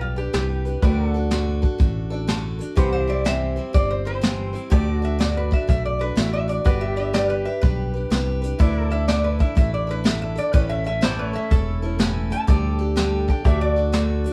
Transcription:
Already playing: B1 G3 D4 G4 B4 D5 G5
0.01 F4
0.16 D4 G4 B4
0.33 C2 G3 D4 G4 B4, snare, closed hi-hat
0.65 D4 G4 B4, closed hi-hat
0.81 D2 D3 A3 D4 F#4 A4 B4 D5, kick, closed hi-hat
0.85 G5
1.05 A4 F#5
1.14 D4 F#4 A4
1.31 D3 A3 D4 F#4 A4, snare, closed hi-hat
1.62 D4 F#4 A4, kick
1.78 A1 A3 D4 F#4 A4, kick, closed hi-hat
2.10 D4 F#4 A4 D5
2.27 D3 A3 D4 F#4 A4 A5, snare, closed hi-hat
2.59 D4 F#4 A4, closed hi-hat
2.75 C2 C3 E3 G3 C4 E4 G4 B4 C5, kick, closed hi-hat
2.79 F#5
2.93 C5
3.04 C5 E5
3.08 G3 C4 E4 D5
3.24 C3 E3 G3 C4 E4 C5 E5, snare, closed hi-hat
3.56 G3 C4 E4 C5
3.73 G1 G3 C4 E4 C5 D5, kick, closed hi-hat
3.90 C5
4.05 G3 C4 E4 C5
4.21 C3 E3 G3 C4 E4 C5, snare, closed hi-hat
4.53 G3 C4 E4 C5, closed hi-hat
4.70 D2 D3 A3 D4 F#4 G4 A4 D5, kick, closed hi-hat
4.92 F#4
5.02 D4 F#4 D5 E5
5.19 D3 A3 D4 F#4 D5, snare, closed hi-hat
5.37 B4
5.51 D4 F#4 D5 E5, kick
5.67 B1 A3 D4 F#4 D5 E5, kick, closed hi-hat
5.85 D5
5.99 D4 F#4 A4 B4 D5
6.16 A1 D3 A3 D4 F#4 D5 E5, snare, closed hi-hat
6.33 E5
6.48 D4 F#4 D5, closed hi-hat
6.64 G1 G3 D4 F#4 G4 B4 D5, kick, closed hi-hat
6.81 E5
6.86 G4
6.96 D4 G4 B4 E5
7.13 G3 D4 G4 B4 D5, snare, closed hi-hat
7.30 B4
7.45 D4 G4 B4 E5
7.61 B1 G3 D4 G4 B4, kick, closed hi-hat
7.94 D4 G4 B4
8.10 C2 G3 D4 G4 B4, snare, closed hi-hat
8.42 D4 G4 B4, closed hi-hat
8.58 D2 D3 A3 D4 E4 A4 B4 D5, kick, closed hi-hat
8.62 D5
8.87 A4
8.91 D4 E4 A4 E5
9.08 D3 A3 D4 E4 A4 D5, snare, closed hi-hat
9.24 B4
9.39 D4 E4 A4 E5, kick
9.55 A1 A3 D4 E4 A4 E5, kick, closed hi-hat
9.74 D5
9.87 D4 E4 A4 B4
10.04 D3 A3 D4 E4 A4 E5, snare, closed hi-hat
10.22 E5
10.36 D4 E4 A4 D5, closed hi-hat
10.52 A1 A2 E3 A3 C#4 E4 A4 B4 C#5, kick, closed hi-hat
10.69 E5
10.84 A3 C#4 E4 A4 E5
11.01 A2 E3 A3 C#4 E4 A4 C5, snare, closed hi-hat
11.05 D5
11.19 B4
11.25 C#5
11.33 A3 C#4 E4 A4 E5
11.50 E1 A3 C#4 E4 A4, kick, closed hi-hat
11.82 A3 C#4 E4 A4 C#5
11.99 A2 E3 A3 C#4 E4 A4, snare, closed hi-hat
12.30 A3 C#4 E4 A4 A5, closed hi-hat
12.47 D2 D3 G3 D4 G4 A4 D5, kick, closed hi-hat
12.79 D4 G4 A4
12.96 D3 G3 D4 G4 A4, snare, closed hi-hat
13.28 D4 G4 A4 G5, kick
13.43 D2 A3 D4 F#4 G4 A4 D5 E5, kick, closed hi-hat
13.47 A4 D5
13.61 F#4 D5
13.76 D4 F#4 A4
13.93 D3 A3 D4 F#4 A4, snare, closed hi-hat
14.24 D4 F#4 A4, closed hi-hat

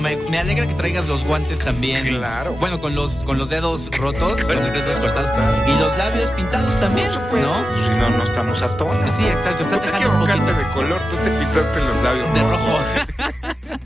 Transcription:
Already playing: D3 A3 D4 F#4
0.05 F#3 D4 A4 A5
0.25 F#4 G#4 G#5
0.43 D2 D3 F#4 F#5
0.62 A3 E4 E5
0.82 F#3 D4 F#4 F#5
1.02 F#4
1.23 F#3 D4 G#4 A4 G#5
1.43 F#4 F#5
1.63 E1 E2 E3 E4 E5
1.84 B3
2.05 G#3 B3 E4
2.27 G#4
2.49 G#3 B3 B4
2.70 G#4
2.89 E1 E2 E3
3.09 B3
3.31 G#3 B3 E4
3.52 G#4
3.73 G#3 B3 B4
3.94 A2 G#4
4.01 C#4
4.05 E4
4.10 C#4 A4
4.15 A1 A2 E5 E6
4.53 E3 A3 C#4 E4 F#4 C#5 F#5
4.94 E3 A3 C#4 E4 E5 F#5
5.14 G#4 G#5
5.33 A1 A2 A4 E5 A5
5.71 E3 A3 C#4 E4 C#5
5.92 F#4 F#5
6.13 E3 A3 C#4 E4 E5
6.32 A2 D4 D5
6.38 B3
6.42 D#4
6.46 B4
6.51 A1 A2 B3 C#4 A4 C#5 D#6
6.90 D#3 B3 D#4 G#4 B4
7.31 D#3 B3 D#4 F#4 D#5
7.51 E4 E5
7.68 A1 A2 F#4 F#5
8.07 D#3 B3 D#4
8.47 D#3 B3 D#4 A4
8.66 G#2
8.71 B3
8.75 E4
8.80 D5
8.84 G#1 G#2 B3 B4 D6
9.22 E3 G#3 B3 D4 E4 G#4 G#5
9.62 E3 G#3 B3 D4 E4 F#4 D5 F#5
9.99 G#1 G#2 B4 B5
10.37 E3 G#3 B3 D4 E4 A4 E5 A5
10.57 G#4 G#5
10.77 E3 G#3 B3 D4 E4 F#4 F#5
10.95 A2 E4 E5
11.01 A3
11.06 E4
11.10 D4 C#5
11.15 A1 A2 A3 D5 F#5 C#6
11.51 E3 A3 C#4 E4 C#5 E5
11.91 E3 A3 C#4 E4 C#5 E5
12.09 G#4 G#5
12.28 A1 A2 A4 A5
12.66 E3 A3 C#4 E4 C#5

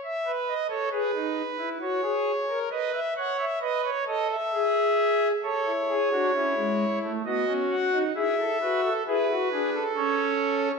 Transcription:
0.04 E5
0.26 B4
0.48 D#5
0.70 A4 C#5
0.91 G#4 B4
1.14 D#4
1.58 E4
1.81 F#4 C#5
2.03 G#4
2.49 A#4
2.71 B4 D#5
2.94 E5
3.17 C#5 F#5
3.39 E5
3.61 B4 D#5
3.84 C#5
4.07 A4 D#5
4.30 E5
4.53 G#4
5.44 A4 C#5
5.67 E4
5.90 G#4
6.12 D4 F#4
6.35 C#4 E4
6.57 G#3
7.03 A3
7.25 B3 F#4 D#5
7.47 C#4
7.70 F#5
7.93 D#4
8.16 E4 G#4 E5
8.39 A4
8.62 F#4 B4
8.85 A4
9.08 E4 G#4 B4
9.30 F#4
9.52 D4 G#4
9.74 A4
9.96 C#4 C#5

